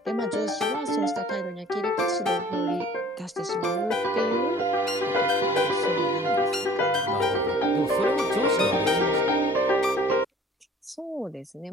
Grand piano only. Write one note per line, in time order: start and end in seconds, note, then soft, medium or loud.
0.06 0.24 G4 soft
0.19 0.37 A#4 medium
0.33 0.51 D5 soft
0.48 0.65 G5 soft
0.61 0.79 A4 medium
0.88 1.06 A4 medium
1.02 1.20 F5 medium
1.29 1.47 C5 soft
1.70 1.88 G4 medium
1.84 2.02 A4 medium
1.98 2.16 C5 medium
2.11 2.30 F5 soft
2.25 2.44 A4 medium
2.53 2.71 A4 soft
2.67 2.85 F5 soft
2.94 3.13 C5 soft
3.36 3.54 G4 soft
3.49 3.68 A4 medium
3.63 3.81 C5 soft
3.77 3.95 F5 soft
3.90 4.09 B4 medium
4.04 4.23 G4 soft
4.17 4.36 B4 medium
4.31 4.50 B5 medium
4.59 4.78 F5 soft
4.73 4.91 G4 medium
5.01 5.19 G4 medium
5.15 5.33 B4 medium
5.28 5.47 F5 medium
5.42 5.60 B5 soft
5.56 5.74 B4 medium
5.70 5.88 G4 soft
5.83 6.02 B4 medium
5.97 6.15 B5 medium
6.24 6.43 F5 medium
6.37 6.56 G4 medium
6.65 6.84 G4 medium
6.79 6.98 B4 medium
6.94 7.12 F5 medium
7.07 7.25 B5 medium
7.20 7.39 A#4 medium
7.34 7.53 G4 medium
7.47 7.66 A#4 medium
7.61 7.80 G5 medium
7.89 8.08 D5 medium
8.03 8.22 G4 medium
8.30 8.49 G4 medium
8.43 8.63 A#4 medium
8.58 8.77 D5 medium
8.72 8.90 G5 medium
8.86 9.04 A#4 medium
9.01 9.18 G4 medium
9.14 9.32 A#4 medium
9.28 9.46 G5 medium
9.55 9.73 D5 medium
9.69 9.87 G4 medium
9.97 10.15 G4 medium
10.11 10.25 A#4 medium